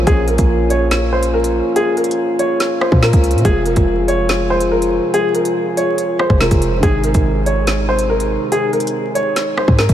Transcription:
Already playing: french horn section A#3 C#4 F4
0.02 felt piano F3 A#3
0.07 808-style bass A#1, felt piano C#4 A#4, grand piano G#4, kick, closed hi-hat
0.12 felt piano C#5
0.28 grand piano A#4, closed hi-hat
0.38 808-style bass A#1, kick, closed hi-hat
0.70 grand piano C#5, closed hi-hat
0.91 snare, closed hi-hat
1.13 grand piano C5
1.23 closed hi-hat
1.34 grand piano A#4
1.44 closed hi-hat
1.76 grand piano G#4, closed hi-hat
1.97 grand piano A#4, closed hi-hat
2.04 closed hi-hat
2.11 closed hi-hat
2.39 grand piano C#5, closed hi-hat
2.60 snare, closed hi-hat
2.81 grand piano C5, cross-stick
2.92 808-style bass A#2, kick
3.03 grand piano A#4, snare
3.13 808-style bass C#2, kick, closed hi-hat
3.24 closed hi-hat
3.31 808-style bass A#2, closed hi-hat
3.38 felt piano C3, closed hi-hat
3.43 808-style bass F1, felt piano F3 G#3, french horn section F3 G#4, grand piano G#4, kick, closed hi-hat
3.48 felt piano F4 G#4
3.66 grand piano A#4, closed hi-hat
3.76 808-style bass F1, kick, closed hi-hat
4.08 grand piano C#5, closed hi-hat
4.29 snare, closed hi-hat
4.50 grand piano C5
4.61 closed hi-hat
4.72 grand piano A#4
4.82 closed hi-hat
5.14 grand piano G#4, closed hi-hat
5.35 grand piano A#4, closed hi-hat
5.45 closed hi-hat
5.77 grand piano C#5, closed hi-hat
5.98 closed hi-hat
6.19 grand piano C5, cross-stick
6.30 808-style bass F1, kick
6.38 felt piano C3 F3 G#3 F4, grand piano A#4, snare
6.43 felt piano G#4
6.51 808-style bass F1, kick, closed hi-hat
6.62 closed hi-hat
6.78 felt piano C3 D#3
6.83 808-style bass G#1, french horn section C3 D#4, felt piano G#3 D#4, grand piano G#4, kick, closed hi-hat
6.88 felt piano G#4
7.04 grand piano A#4, closed hi-hat
7.14 808-style bass G#1, kick, closed hi-hat
7.46 grand piano C#5, closed hi-hat
7.67 snare, closed hi-hat
7.89 grand piano C5
7.99 closed hi-hat
8.10 grand piano A#4
8.20 closed hi-hat
8.52 grand piano G#4, closed hi-hat
8.73 grand piano A#4, closed hi-hat
8.80 closed hi-hat
8.87 closed hi-hat
9.15 grand piano C#5, closed hi-hat
9.36 snare, closed hi-hat
9.58 grand piano C5, cross-stick
9.68 808-style bass G#2, kick
9.79 grand piano A#4, snare
9.89 808-style bass C2, kick, closed hi-hat

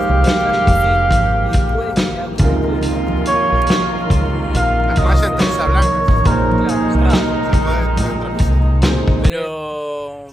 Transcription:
Already playing: horn section D#3 C4 G4, upright piano G#3 D#4 F4 G4 A#4 C5, tonewheel organ A#3 G4, muted trumpet F5
0.09 fingered electric bass C2
0.24 snare, closed hi-hat, high conga
0.52 snare
0.67 fingered electric bass F1, kick, closed hi-hat, muted conga, low conga
1.11 fingered electric bass G#1, kick, closed hi-hat, muted conga, high conga
1.53 fingered electric bass A#1, kick, closed hi-hat
1.96 snare, closed hi-hat
2.38 fingered electric bass C#2, upright piano C3 C#3 D#4, horn section C3 A#3 F4, tonewheel organ D#3 D#4 F4 A#4, kick, closed hi-hat, high conga
2.43 upright piano F4 A#4
2.66 low conga
2.81 closed hi-hat, muted conga, low conga
3.08 high conga
3.25 muted trumpet C#5, closed hi-hat
3.52 fingered electric bass A#1
3.67 snare, closed hi-hat, muted conga, high conga
4.10 fingered electric bass C#2, kick, closed hi-hat, muted conga, low conga
4.54 fingered electric bass A#1, muted trumpet F5, closed hi-hat, muted conga, high conga
4.96 fingered electric bass C2, muted trumpet D#5, kick, closed hi-hat
5.39 muted trumpet C#5, muted fingered electric bass stroke, snare, closed hi-hat
5.67 fingered electric bass C2
5.82 closed hi-hat, muted conga, high conga
6.08 fingered electric bass A1, kick, low conga
6.24 fingered electric bass A#1, upright piano A#2 A#3 D#4 C#5, horn section C3 G#3 D#4, tonewheel organ G#3 A#3 D#4, muted trumpet A#4, kick, closed hi-hat, muted conga, low conga
6.29 upright piano G#4 C5
6.51 high conga
6.68 muted trumpet G#4, closed hi-hat, muted conga
6.94 fingered electric bass C2, muted trumpet A#4
7.10 snare, closed hi-hat, muted conga, high conga
7.53 fingered electric bass A#1, kick, closed hi-hat, low conga
7.96 fingered electric bass A#2, closed hi-hat, high conga
8.38 fingered electric bass C2, kick, closed hi-hat
8.82 fingered electric bass C#2, upright piano A#2 A#3 C4 D#4 G#4 C5, snare, closed hi-hat, muted conga
8.90 upright piano C#3
9.08 kick
9.24 fingered electric bass A1, kick, closed hi-hat, muted conga, high conga

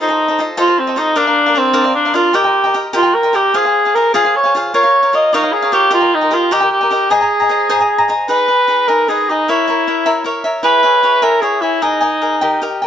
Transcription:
0.00 cor anglais D#4, cavaquinho D#5
0.09 cavaquinho A4 C5 D#5
0.28 cavaquinho A4 C5 D#5
0.39 cavaquinho F4 A4 C5 D#5
0.57 cavaquinho F4 A4 C5 D#5, cor anglais F4
0.67 cavaquinho A4 C5 D#5
0.79 cor anglais C4
0.87 cavaquinho A4 C5 D#5
0.96 cor anglais D#4, cavaquinho F4 A4 C5 D#5
1.16 cavaquinho D4 A#4 D5 F5, cor anglais D4
1.26 cavaquinho A#4 D5 F5
1.46 cavaquinho A#4 D5 F5
1.54 cor anglais C4, cavaquinho D4 A#4 D5 F5
1.73 cavaquinho D4 A#4 D5 F5
1.84 cavaquinho A#4 D5 F5
1.95 cor anglais D4
2.05 cavaquinho A#4 D5 F5
2.14 cavaquinho D4 A#4 D5 F5, cor anglais F4
2.33 cavaquinho G4 A#4 D#5 G5, cor anglais G4
2.44 cavaquinho A#4 D#5 G5
2.64 cavaquinho A#4 D#5 G5
2.74 cavaquinho G4 A#4 D#5 G5
2.93 cor anglais F4, cavaquinho G4 A#4 D#5 G5
3.03 cavaquinho A#4 D#5 G5
3.14 cor anglais A#4
3.23 cavaquinho A#4 D#5 G5
3.33 cavaquinho G4 A#4 D#5 G5, cor anglais G4
3.54 cavaquinho F4 G#4 C5 F5, cor anglais G#4
3.65 cavaquinho G#4 C5 F5
3.85 cavaquinho G#4 C5 F5
3.95 cavaquinho F4 G#4 C5 F5, cor anglais A#4
4.14 cavaquinho F4 G#4 C5 F5, cor anglais G#4
4.25 cavaquinho G#4 C5 F5
4.36 cor anglais C#5
4.44 cavaquinho G#4 C5 F5
4.55 cavaquinho F4 G#4 C5 F5
4.74 cavaquinho F4 A#4 C#5 F5, cor anglais C#5
4.83 cavaquinho A#4 C#5 F5
5.02 cavaquinho A#4 C#5 F5
5.13 cavaquinho F4 A#4 C#5 F5, cor anglais D#5
5.33 cor anglais D#4, cavaquinho F4 A#4 C#5 F5
5.43 cavaquinho A#4 C#5 F5
5.52 cor anglais G#4
5.62 cavaquinho A#4 C#5 F5
5.72 cavaquinho F4 A#4 C#5 F5, cor anglais G4
5.91 cor anglais F4, cavaquinho G4 A#4 D#5 G5
6.00 cavaquinho A#4 D#5 G5
6.15 cor anglais D#4
6.21 cavaquinho A#4 D#5 G5
6.31 cor anglais F4, cavaquinho G4 A#4 D#5 G5
6.51 cavaquinho G4 A#4 D#5 G5, cor anglais G4
6.60 cavaquinho A#4 D#5 G5
6.71 cor anglais G4
6.81 cavaquinho A#4 D#5 G5
6.90 cavaquinho G4 A#4 D#5 G5
7.10 cor anglais G#4, cavaquinho C5 D#5 G#5 A#5
7.21 cavaquinho D#5 G#5 A#5
7.40 cavaquinho D#5 G#5 A#5
7.49 cavaquinho C5 D#5 G#5 A#5
7.70 cavaquinho C5 D#5 G#5 A#5
7.79 cavaquinho D#5 G#5 A#5
7.98 cavaquinho D#5 G#5 A#5
8.08 cavaquinho C5 D#5 G#5 A#5
8.28 cavaquinho D#4 G#4 B4 D#5, cor anglais B4
8.48 cavaquinho G#4 B4 D#5
8.67 cavaquinho D#4 G#4 B4 D#5
8.88 cavaquinho D#4 G#4 B4 D#5, cor anglais A#4
9.08 cavaquinho D#4 G#4 B4 D#5, cor anglais G#4
9.29 cor anglais D#4, cavaquinho G#4 B4 D#5
9.48 cavaquinho E4 A#4 C#5 E5, cor anglais E4
9.67 cavaquinho A#4 C#5 E5
9.87 cavaquinho E4 A#4 C#5 E5
10.06 cavaquinho E4 A#4 C#5 E5
10.24 cavaquinho E4 A#4 C#5 E5
10.44 cavaquinho A#4 C#5 E5
10.63 cavaquinho E4 G#4 C#5 E5, cor anglais B4
10.83 cavaquinho G#4 C#5 E5
11.03 cavaquinho E4 G#4 C#5 E5
11.22 cavaquinho E4 G#4 C#5 E5, cor anglais A#4
11.41 cavaquinho E4 G#4 C#5 E5, cor anglais G#4
11.61 cor anglais E4, cavaquinho G#4 C#5 E5
11.82 cor anglais D#4, cavaquinho G#4 A#4 D#5 G#5
12.01 cavaquinho A#4 D#5 G#5
12.22 cavaquinho G#4 A#4 D#5 G#5
12.41 cavaquinho G4 A#4 D#5 G5
12.62 cavaquinho G4 A#4 D#5 G5
12.82 cavaquinho A#4 D#5 G5

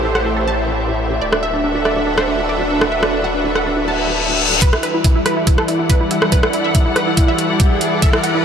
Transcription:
Already playing: wobble bass A1, supersaw synth A3 E4 G4 C5, string section G4 C5 E5
0.05 synth pluck A4
0.15 synth pluck F#5, cross-stick
0.26 synth pluck A4
0.36 synth pluck A4
0.48 synth pluck A5
1.21 wobble bass D1, supersaw synth D4 A4 E5 F#5, string section F#4, synth pluck D5
1.33 synth pluck D4, cross-stick
1.43 synth pluck E5
1.54 synth pluck D4
1.60 string section B4
1.64 synth pluck D4
1.75 synth pluck D4
1.85 synth pluck D5, cross-stick
1.96 synth pluck D4
2.07 synth pluck D4
2.18 synth pluck C5, cross-stick
2.28 synth pluck D4
2.39 synth pluck D4
2.49 synth pluck D5
2.60 synth pluck D4
2.70 synth pluck D4
2.81 synth pluck D4, cross-stick
2.92 synth pluck E5
3.03 synth pluck D4, cross-stick
3.13 synth pluck D4
3.24 synth pluck F#5
3.34 synth pluck D4
3.45 synth pluck D4
3.55 synth pluck F#5, cross-stick
3.67 synth pluck D4
3.77 synth pluck D4, reverse cymbal
3.88 synth pluck A5
4.62 supersaw synth E3 G3 E4 D5, string section E4, synth pluck B4, kick, closed hi-hat, riser
4.73 synth pluck E4, cross-stick
4.83 synth pluck B4, closed hi-hat
4.88 string section A4 D5
4.94 synth pluck E4
5.03 synth pluck E4, string section F#5, kick, closed hi-hat
5.15 synth pluck E4
5.26 synth pluck B4, cross-stick, closed hi-hat
5.37 synth pluck E4
5.47 synth pluck E4, kick, closed hi-hat
5.58 synth pluck A4, cross-stick
5.68 synth pluck E4, closed hi-hat
5.79 synth pluck E4
5.90 synth pluck B4, kick, closed hi-hat
6.01 synth pluck E4
6.11 synth pluck E4, closed hi-hat
6.22 synth pluck E4, cross-stick
6.32 synth pluck B4, kick, closed hi-hat
6.43 synth pluck E4, cross-stick
6.53 synth pluck E4, closed hi-hat
6.64 synth pluck E5
6.75 synth pluck E4, kick, closed hi-hat
6.86 synth pluck E4
6.96 synth pluck B4, cross-stick, closed hi-hat
7.07 synth pluck E4
7.17 synth pluck E4, kick, closed hi-hat
7.28 synth pluck E5
7.38 closed hi-hat
7.60 kick, closed hi-hat
7.81 closed hi-hat
8.02 synth pluck E5, kick, closed hi-hat
8.13 synth pluck E4, cross-stick
8.24 synth pluck F#5, closed hi-hat
8.35 synth pluck E4

